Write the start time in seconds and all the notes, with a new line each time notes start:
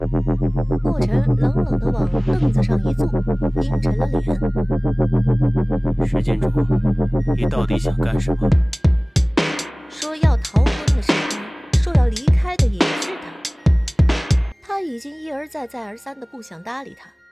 Already playing: E1
1.66 E1
8.52 kick
8.73 closed hi-hat
8.85 kick
9.16 kick, closed hi-hat
9.38 snare
9.59 closed hi-hat
10.02 closed hi-hat
10.23 kick
10.45 closed hi-hat
10.56 kick
10.66 snare
10.88 kick, closed hi-hat
11.09 snare
11.31 closed hi-hat
11.73 kick, closed hi-hat
11.95 kick
12.16 closed hi-hat
12.28 kick
12.59 kick, closed hi-hat
12.81 snare
13.02 closed hi-hat
13.45 closed hi-hat
13.66 kick
13.88 closed hi-hat
13.99 kick
14.09 snare
14.30 kick, closed hi-hat